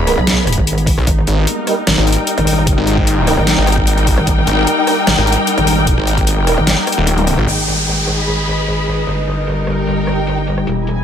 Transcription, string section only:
0.00 1.07 G#4 medium
0.00 1.07 B5 medium
1.07 8.11 D#4 medium
1.26 7.47 A#4 medium
1.98 8.11 G5 medium
7.47 9.07 G#4 medium
8.20 9.07 B5 medium
9.07 10.67 D#4 medium
9.23 10.67 A#4 medium
9.80 10.67 G5 medium
10.67 11.03 E4 medium
10.85 11.03 G#5 medium

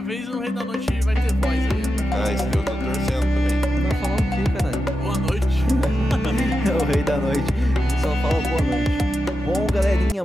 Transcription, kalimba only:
0.33 0.38 C4 loud
0.47 0.56 G3 medium
0.74 0.80 C4 medium
0.88 0.97 C4 loud
1.29 1.42 G3 medium
1.57 1.70 E4 medium
1.84 1.93 C4 loud
2.26 2.39 G3 medium
2.53 2.66 E4 medium
2.81 2.90 C4 loud
3.22 3.35 G3 medium
3.49 3.63 E4 medium
3.77 3.86 C4 loud
4.18 4.31 G3 medium
4.46 4.59 E4 medium
4.73 4.82 C4 loud
5.15 5.28 G3 medium
5.42 5.55 E4 medium
5.70 5.79 C4 loud
6.11 6.24 G3 medium
6.38 6.51 E4 medium
6.66 6.75 C4 loud
7.07 7.20 G3 medium
7.35 7.48 E4 medium
7.62 7.71 C4 loud
8.04 8.17 G3 medium
8.31 8.44 E4 medium
8.59 8.68 C4 loud
9.00 9.13 G3 medium
9.27 9.40 E4 medium
9.55 9.64 C4 loud
9.96 10.09 E3 medium

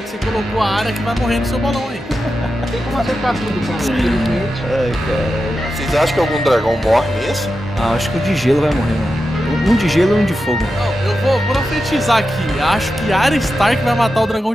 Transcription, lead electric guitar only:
5.57 5.86 C5 medium
5.57 5.87 F5 loud
5.87 6.17 C5 medium
5.87 6.19 F5 medium
6.19 6.49 A#4 medium
6.19 6.51 D#5 medium
6.52 6.81 A#4 medium
6.52 6.83 D#5 medium
6.83 7.38 C5 loud
9.35 9.96 A#4 loud
10.00 10.30 G4 medium
10.30 10.60 A#4 medium
10.64 11.23 C5 loud
11.25 11.85 A#4 medium
11.89 12.17 C5 medium
12.19 14.37 C5 medium

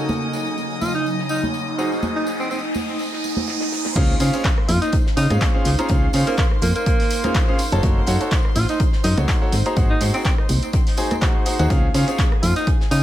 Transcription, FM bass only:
3.96 4.15 C#2 loud
4.20 4.30 C#3 medium
4.69 4.79 F2 loud
5.17 5.27 C#3 loud
5.30 5.38 G#2 medium
5.65 5.75 C#2 loud
5.90 6.08 C#2 loud
6.14 6.24 C#3 medium
6.62 6.72 F2 loud
7.72 7.80 F#1 medium
7.83 8.02 F#1 loud
8.07 8.17 F#2 medium
8.56 8.66 A1 loud
9.04 9.14 F#2 loud
9.17 9.25 C#2 medium
9.52 9.62 G#1 loud
9.77 9.95 G#1 medium
10.01 10.11 G#2 medium
10.49 10.59 C2 loud
11.59 11.67 D#2 medium
11.70 11.89 C#2 loud
11.94 12.04 C#3 medium
12.43 12.53 F2 loud
12.91 13.01 C#3 loud

